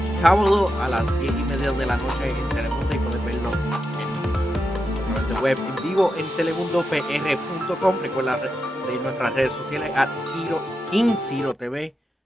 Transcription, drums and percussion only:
0.06 closed hi-hat
0.26 kick, closed hi-hat
0.47 clap, closed hi-hat
0.57 closed hi-hat
0.67 closed hi-hat
0.88 closed hi-hat
0.98 kick
1.08 kick, closed hi-hat
1.28 kick, closed hi-hat
1.49 closed hi-hat
1.54 closed hi-hat
1.59 closed hi-hat
1.64 closed hi-hat
1.70 closed hi-hat
1.89 kick, closed hi-hat
2.00 closed hi-hat
2.10 clap, closed hi-hat
2.30 closed hi-hat
2.51 kick, cross-stick, closed hi-hat
2.81 kick
2.92 kick, closed hi-hat
3.12 closed hi-hat
3.33 closed hi-hat
3.53 kick, closed hi-hat
3.73 clap, closed hi-hat
3.83 closed hi-hat
3.94 closed hi-hat
4.15 closed hi-hat
4.24 kick
4.34 kick, closed hi-hat
4.55 kick, closed hi-hat
4.75 cross-stick, closed hi-hat
4.96 closed hi-hat
5.16 kick, open hi-hat
5.36 clap, closed hi-hat
5.43 closed hi-hat
5.50 closed hi-hat
5.57 closed hi-hat
5.77 cross-stick, closed hi-hat

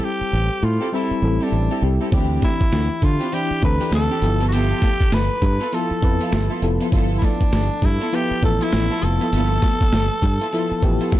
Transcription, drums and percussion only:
2.12 kick, closed hi-hat
2.42 kick, snare, closed hi-hat
2.61 kick, closed hi-hat
2.72 snare, closed hi-hat
3.02 kick, closed hi-hat
3.21 closed hi-hat
3.32 closed hi-hat
3.62 kick, closed hi-hat
3.81 closed hi-hat
3.92 snare, closed hi-hat
4.22 closed hi-hat
4.41 closed hi-hat
4.52 closed hi-hat
4.82 kick, snare, closed hi-hat
5.01 kick, closed hi-hat
5.12 snare, closed hi-hat
5.42 kick, closed hi-hat
5.61 closed hi-hat
5.72 closed hi-hat
6.02 kick, closed hi-hat
6.21 closed hi-hat
6.32 snare, closed hi-hat
6.62 closed hi-hat
6.81 closed hi-hat
6.92 kick, closed hi-hat
7.22 kick, snare, closed hi-hat
7.41 kick, closed hi-hat
7.52 snare, closed hi-hat
7.82 kick, closed hi-hat
8.01 closed hi-hat
8.13 closed hi-hat
8.43 kick, closed hi-hat
8.61 closed hi-hat
8.72 snare, closed hi-hat
9.02 closed hi-hat
9.21 closed hi-hat
9.33 closed hi-hat
9.62 kick, snare, closed hi-hat
9.81 kick, closed hi-hat
9.92 snare, closed hi-hat
10.22 kick, closed hi-hat
10.41 closed hi-hat
10.53 closed hi-hat
10.82 kick, closed hi-hat
11.01 closed hi-hat
11.12 kick, snare

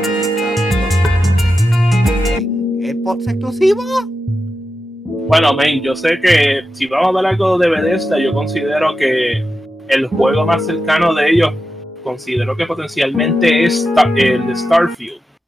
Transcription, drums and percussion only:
0.04 shaker
0.23 open hi-hat, shaker
0.38 shaker
0.57 mid tom, open hi-hat
0.70 kick, high conga, shaker
0.91 open hi-hat, shaker
1.05 kick, cross-stick, shaker
1.23 open hi-hat, high conga, low conga
1.38 kick, shaker
1.58 mid tom, open hi-hat, shaker
1.73 shaker
1.92 open hi-hat, high conga
2.06 shaker
2.25 open hi-hat, shaker
3.26 mid tom
4.27 mid tom
5.29 mid tom
6.30 mid tom
7.31 mid tom
8.32 mid tom
9.33 mid tom
10.34 mid tom
11.35 mid tom
12.36 mid tom
14.05 mid tom
14.20 high conga

